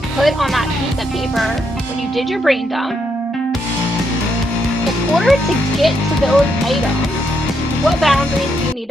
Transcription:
<<
  \new Staff \with { instrumentName = "Lead electric guitar" } { \time 4/4 \key c \minor \tempo 4 = 137 ees'4 ees'8 c'4 c'4 bes8 | c'2~ c'8 bes4 c'8 | d'4 c'8 bes4. f'4 | ees'8 c'4 ees'8 ees'8 bes4 c'8 |
ees'4 c'4 bes4 f'4 | }
  \new Staff \with { instrumentName = "Overdriven electric guitar" } { \clef bass \time 4/4 \key c \minor <c, g, c>8 r4 <c, g, c>8 r2 | r1 | <bes, f bes>8 <bes, f bes>8 <bes, f bes>8 <bes, f bes>8 <bes, f bes>8 <bes, f bes>8 <bes, f bes>8 <bes, f bes>8 | <aes, ees aes>8 <aes, ees aes>8 <aes, ees aes>8 <aes, ees aes>8 <aes, ees aes>8 <aes, ees aes>8 <aes, ees aes>8 <aes, ees aes>8 |
<ees, bes, ees>8 <ees, bes, ees>8 <ees, bes, ees>8 <ees, bes, ees>8 <ees, bes, ees>8 <ees, bes, ees>8 <ees, bes, ees>8 <ees, bes, ees>8 | }
  \new Staff \with { instrumentName = "Distorted electric guitar" } { \clef bass \time 4/4 \key c \minor <c, g, c>8 r4 <c, g, c>8 r2 | r1 | r1 | r1 |
r1 | }
  \new Staff \with { instrumentName = "Picked electric bass" } { \clef bass \time 4/4 \key c \minor c,,8 c,,8 c,,4 c,,8 c,,8 c,,8 c,,8 | r1 | bes,,8 bes,,8 bes,,8 bes,,8 bes,,8 bes,,8 bes,,8 bes,,8 | aes,,4 aes,,4 f,4 ees,8 aes,,8 |
ees,,8 ees,,8 ees,,8 ees,,8 ees,8 ees,,8 ees,8 g,,8 | }
  \new DrumStaff \with { instrumentName = "Drums" } \drummode { \time 4/4 <hho bd>4 <hho sn>4 <hho bd>4 <hho sn>8 bd8 | <cymc bd>4 r4 r4 r4 | <cymc bd>8 cymc8 <cymc sn>8 cymc8 <cymc bd>8 <cymc bd>8 <cymc sn>8 cymc8 | <cymc bd>8 cymc16 sn16 <cymc sn>8 cymc16 sn16 <cymc bd>8 <cymc bd>8 <cymc sn>8 cymc8 |
<cymc bd>8 cymc8 <cymc sn>8 cymc16 sn16 <cymc bd>8 <cymc bd>8 <cymc sn>8 cymc8 | }
>>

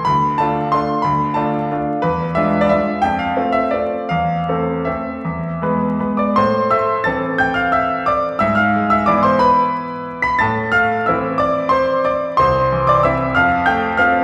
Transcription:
<<
  \new Staff \with { instrumentName = "Grand piano" } { \time 3/4 \key a \minor \tempo 4 = 178 b''4 a''4 c'''4 | b''4 a''4 r4 | b'4 e''8. d''16 e''4 | g''8 f''4 e''8 d''4 |
f''2 e''4~ | e''2 r8 <d'' d'''>8 | <c'' c'''>4 <e'' e'''>4 <a'' a'''>4 | <g'' g'''>8 <f'' f'''>8 <e'' e'''>4 <d'' d'''>4 |
<e'' e'''>8 <f'' f'''>4 <e'' e'''>8 <d'' d'''>8 <c'' c'''>8 | <b' b''>2~ <b' b''>8 <b'' b'''>8 | <a'' a'''>4 <f'' f'''>4 <e'' e'''>4 | <d'' d'''>4 <c'' c'''>4 <d'' d'''>4 |
<c'' c'''>4. <d'' d'''>8 <e'' e'''>4 | <f'' f'''>4 <g'' g'''>4 <f'' f'''>4 | }
  \new Staff \with { instrumentName = "Grand piano" } { \time 3/4 \key a \minor d,4 <a d' f'>4 <a d' f'>4 | d,4 <a d' f'>4 <a d' f'>4 | e,4 <gis d' f'>4 <gis d' f'>4 | f,4 <a c' f'>4 <a c' f'>4 |
e,4 <a c' a'>4 <a c' a'>4 | e,4 <gis b b'>4 <gis b b'>4 | a,4 a4 <e c' a'>4~ | <e c' a'>2. |
gis,4 gis4 <e b e'>4~ | <e b e'>2. | a,4 a4 <e c' e'>4~ | <e c' e'>2. |
c,4 e4 <c' e'>4 | f,4 a4 <c' f'>4 | }
>>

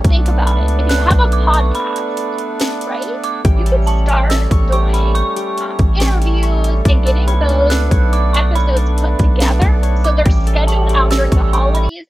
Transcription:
<<
  \new Staff \with { instrumentName = "Synth bell" } { \time 4/4 \key b \minor \tempo 4 = 141 r4 b''4 fis'''4 d'''8 cis'''8 | b''2.~ b''8 d'''8 | r4 a''4 e'''4 cis'''8 b''8 | cis'''1 |
r4 b''4 fis'''4 d'''8 cis'''8 | b''2.~ b''8 d'''8 | r4 a''4 e'''4 cis'''8 b''8 | }
  \new Staff \with { instrumentName = "Harp" } { \time 4/4 \key b \minor r1 | r1 | g'8 a'8 cis'''8 g'8 a'8 cis'''8 g'4 | cis'''8 g'4. g'4 cis'''4 |
d'8 a'8 cis''8 d'8 a'8 cis''8 d'4 | cis''8 d'4. d'4 cis''4 | g'8 a'8 cis'''8 g'8 a'8 cis'''8 g'4 | }
  \new Staff \with { instrumentName = "Harmonium" } { \time 4/4 \key b \minor <a b d'>1~ | <a b d'>1 | <g a cis'>1~ | <g a cis'>1 |
<b d'>1~ | <b d'>1 | <g cis'>1 | }
  \new Staff \with { instrumentName = "808-style bass" } { \clef bass \time 4/4 \key b \minor b,,4~ b,,16 cis,4~ cis,16 b,,4. | r1 | a,,2~ a,,8 a,,4.~ | a,,16 r4 r16 a,,2~ a,,8 |
b,,4~ b,,16 cis,4~ cis,16 b,,4.~ | b,,4. b,,4 b,,4. | a,,2~ a,,8 a,,4. | }
  \new DrumStaff \with { instrumentName = "Drums" } \drummode { \time 4/4 <hh bd>8 hh8 hh8 hh8 <hh sn>8 <hh bd>8 hh8 hh8 | hh8 hh8 hh8 hh8 <hh sn>8 hh8 hh8 hh8 | <hh bd>8 hh8 hh8 hh8 <hh sn>8 <hh bd>8 hh8 hh8 | hh8 hh8 hh8 <hh bd>8 <hh sn>8 hh8 hh8 hh8 |
<hh bd>8 hh8 hh8 hh8 <hh sn>8 <hh bd>8 hh8 hh8 | hh8 hh8 hh8 <hh bd>8 <hh sn>8 <hh bd>8 hh8 hh8 | <hh bd>8 hh8 hh8 hh8 <hh sn>8 <hh bd>8 hh8 hh8 | }
>>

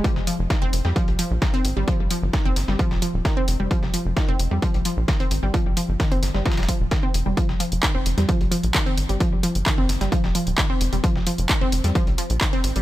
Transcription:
<<
  \new Staff \with { instrumentName = "Synth arpeggio sound" } { \clef bass \time 4/4 \key f \minor \tempo 4 = 131 f16 r16 f16 r16 ees16 c'16 r16 g16 f16 r16 f16 r16 ees16 c'16 r16 g16 | f16 r16 f16 r16 ees16 c'16 r16 g16 f16 r16 f16 r16 ees16 c'16 r16 g16 | f16 r16 f16 r16 ees16 c'16 r16 g16 f16 r16 f16 r16 ees16 c'16 r16 g16 | f16 r16 f16 r16 ees16 c'16 r16 g16 f16 r16 f16 r16 ees16 c'16 r16 g16 |
f16 r16 f16 r16 ees16 c'16 r16 g16 f16 r16 f16 r16 ees16 c'16 r16 g16 | f16 r16 f16 r16 ees16 c'16 r16 g16 f16 r16 f16 r16 ees16 c'16 r16 g16 | f16 r16 f16 r16 ees16 c'16 r16 g16 f16 r16 f16 r16 ees16 c'16 r16 g16 | }
  \new Staff \with { instrumentName = "Analog synth bass" } { \clef bass \time 4/4 \key f \minor r16 f,,16 r16 f,,16 r16 f,,16 f,,16 f,16 r16 bes,,16 r16 bes,,16 r8 aes,,16 aes,,16 | r16 g,,16 r16 g,,16 r16 g,,16 g,,16 g,,16 r16 ees,,16 r16 ees,,16 r8 f,,16 f,,16 | r16 f,,16 r16 f,,16 r16 f,,16 f,,16 f,16 r16 bes,,16 r16 bes,,16 r8 aes,,16 aes,,16 | r16 g,,16 r16 g,,16 r16 g,,16 g,,16 g,,16 r16 ees,,16 r16 ees,,16 r8 f,,16 f,,16 |
r16 f,,16 r16 f,,16 r16 f,,16 f,,16 f,16 r16 bes,,16 r16 bes,,16 r8 aes,,16 aes,,16 | r16 g,,16 r16 g,,16 r16 g,,16 g,,16 g,,16 r16 ees,,16 r16 ees,,16 r8 f,,16 f,,16 | r16 f,,16 r16 f,,16 r16 f,,16 f,,16 f,16 r16 bes,,16 r16 bes,,16 r8 aes,,16 aes,,16 | }
  \new DrumStaff \with { instrumentName = "Drums" } \drummode { \time 4/4 <hh bd>16 sn16 <hh hho>8 <hh bd sn>8 <hh hho>16 sn16 <hh bd>16 hh16 <hh hho>8 <hh bd sn>16 hh16 <hh hho>8 | <hh bd>8 <hh hho>8 <hh bd sn>8 <hh hho sn>16 sn16 <hh bd>16 sn16 <hh hho>8 <hh bd sn>8 <hh hho>8 | <hh bd>16 sn16 <hh hho>8 <hh bd sn>8 hho8 <hh bd>16 hh16 <hh hho>8 <hh bd sn>16 hh16 <hh hho>8 | <hh bd>8 <hh hho>8 <hh bd sn>16 hho16 <hh hho sn>16 sn16 <hh bd sn>32 <hh sn>32 <hh sn>32 <hh sn>32 <hh hho bd>8 <hh bd sn>8 <hh hho>8 |
<hh bd>16 sn16 <hh hho>16 hh16 <hc hh bd sn>8 <hh hho>16 <hh sn>16 <hh bd>16 hh16 <hh hho>16 hh16 <hc hh bd sn>16 hh16 <hh hho>16 hh16 | <hh bd>8 <hh hho>16 hh16 <hc hh bd sn>8 <hh hho sn>16 <hh sn>16 <hh bd>16 sn16 <hh hho>16 hh16 <hc hh bd sn>8 <hh hho>16 hh16 | <hh bd>16 sn16 <hh hho>16 hh16 <hc hh bd sn>8 <hh hho>16 <hh sn>16 <hh bd>16 hh16 <hh hho>16 hh16 <hc hh bd sn>16 hh16 <hh hho>16 hh16 | }
>>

